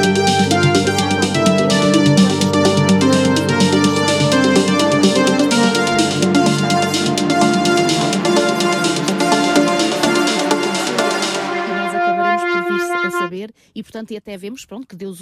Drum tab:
HH |xxooxxoxxxoxxxoo|xxooxxoxxxoxxxox|xxooxxoxxxoxxxoo|xxooxxoxxxoxxxox|
T2 |----------------|----------------|----------------|-o-o-----o------|

HH |xxooxxoxxxoxxxoo|xxooxxoxxxoxxxox|----------------|
T2 |-o-o------------|-o-o-----o------|----------------|